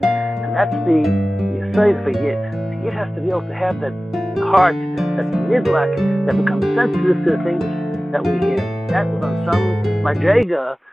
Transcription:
\new Staff \with { instrumentName = "Nylon-string guitar" } { \time 6/8 \key d \minor \tempo 4. = 60 << { f''4. e''4 d''8 | cis''2~ cis''8 f'16 g'16 | a'8 d''4 bes'8 a'4 | g'8 f'4 a'4 f'16 g'16 |
a'8 c''4 a'8 gis'4 | } \\ { bes,8 a8 <a d'>8 g,8 g8 <g bes>8 | a,8 e8 a8 e8 a8 e'8 | d8 f8 <f a>8 cis8 g8 <g a>8 | d8 f8 a8 f8 a8 f8 |
a,8 e8 <e a>8 gis,8 e8 <e d'>8 | } >> }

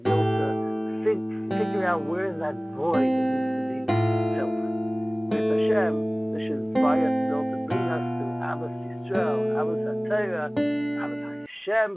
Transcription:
\new Staff \with { instrumentName = "Steel-string acoustic guitar" } { \time 4/4 \key a \minor \tempo 4 = 63 << { g'4. g4. c'4 | f'4. a4. c'4 | f'4. a4. d'4 | } \\ { a,1 | a,1 | b,1 | } >> }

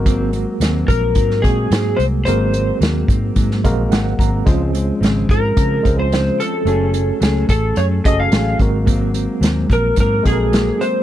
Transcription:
<<
  \new Staff \with { instrumentName = "Electric slide guitar" } { \time 4/4 \key aes \mixolydian \tempo 4 = 109 r4. bes'4 aes'4 c''8 | c''4 r2. | r4. bes'4~ bes'16 c''8. a'8~ | a'4. a'8 des''8 ees''16 f''8. r8 |
r4. bes'8 bes'8 aes'4 c''8 | }
  \new Staff \with { instrumentName = "Tine electric piano" } { \time 4/4 \key aes \mixolydian << { r1 | r2 r8 f''8 ges''8 bes''8 | r1 | r1 |
r1 | } \\ { <aes c' ges' bes'>4. r4 <aes c' ges' aes'>4. | <aes c' ges' bes'>2 r8 <aes c' ges' bes'>4. | <aes des' f' c''>2 r8 <aes des' f' c''>4. | <a des' ges' a'>2 r8 <des' ges' aes' a'>4 <aes c' ges' bes'>8~ |
<aes c' ges' bes'>4. r4 <aes c' ges' a' bes'>4. | } >> }
  \new Staff \with { instrumentName = "Clean electric guitar" } { \time 4/4 \key aes \mixolydian <aes, ges bes c'>8 <ges bes c'>8 <aes, ges bes c'>8 <ges bes c'>8 <aes, ges bes c'>8 <ges bes c'>8 <aes, ges bes c'>8 <ges bes c'>8 | <aes, ges bes c'>8 <ges bes c'>8 <aes, ges bes c'>8 <ges bes c'>8 <aes, ges bes c'>8 <ges bes c'>8 <aes, ges bes c'>8 <ges bes c'>8 | <des f aes c'>8 <f aes c'>8 <des f aes c'>8 <f aes c'>8 <des f aes c'>8 <f aes c'>8 <des f aes c'>8 <f aes c'>8 | <ges a des' aes'>8 <a des' aes'>8 <ges a des' aes'>8 <a des' aes'>8 <ges a des' aes'>8 <a des' aes'>8 <ges a des' aes'>8 <ges bes c'>8 |
<aes, ges bes c'>8 <ges bes c'>8 <aes, ges bes c'>8 <ges bes c'>8 <aes, ges bes c'>8 <ges bes c'>8 <aes, ges bes c'>8 <ges bes c'>8 | }
  \new Staff \with { instrumentName = "Fingered electric bass" } { \clef bass \time 4/4 \key aes \mixolydian aes,,4 ees,8 bes,,8 aes,8 bes,8 aes,8 c,8 | aes,,4 ees,8 aes,8 aes,8 bes,,8 aes,,8 aes,,8 | des,4 aes,,8 aes,8 des8 des,4 r8 | ges,,4 des,8 a,,8 ges,8 ges,,8 a,,8 aes,,8~ |
aes,,4 ees,8 bes,,8 aes,8 bes,,4 r8 | }
  \new DrumStaff \with { instrumentName = "Drums" } \drummode { \time 4/4 <hh bd>8 hh8 <hh sn>8 <hh bd>8 <hh bd>16 sn16 <hh bd>8 <hh sn>8 hh8 | hh8 hh8 <hh sn>8 <hh bd>8 <hh bd>16 sn16 <hh bd>8 <hh sn>8 <hh bd>8 | <hh bd>8 hh8 <hh sn>8 <hh bd>8 <hh bd>8 <hh bd>8 <hh sn>8 hh8 | hh8 hh8 <hh sn>8 <hh bd>8 hh8 <hh bd>8 <hh sn>8 <hh bd>8 |
<hh bd>8 hh8 <hh sn>8 <hh bd>8 <hh bd>8 <hh bd>8 <hh sn>8 hh8 | }
>>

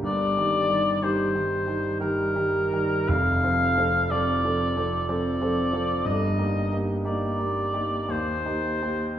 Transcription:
<<
  \new Staff \with { instrumentName = "Oboe" } { \time 3/4 \key ees \lydian \tempo 4 = 60 d''4 c''4 bes'4 | f''4 d''4 d''4 | ees''8 r8 d''4 c''4 | }
  \new Staff \with { instrumentName = "Grand piano" } { \time 3/4 \key ees \lydian \tuplet 3/2 { <g,, g,>8 <ees g g'>8 <ees g g'>8 <ees g g'>8 <ees g g'>8 <ees g g'>8 <ees g g'>8 <ees g g'>8 <ees g g'>8 } | \tuplet 3/2 { <f,, f,>8 <f c' a'>8 <f c' a'>8 <f c' a'>8 <f c' a'>8 <f c' a'>8 <f c' a'>8 <f c' a'>8 <f c' a'>8 } | \tuplet 3/2 { <g,, g,>8 <bes ees' g'>8 <bes ees' g'>8 <bes ees' g'>8 <bes ees' g'>8 <bes ees' g'>8 ees,8 <bes ees' g'>8 <bes ees' g'>8 } | }
>>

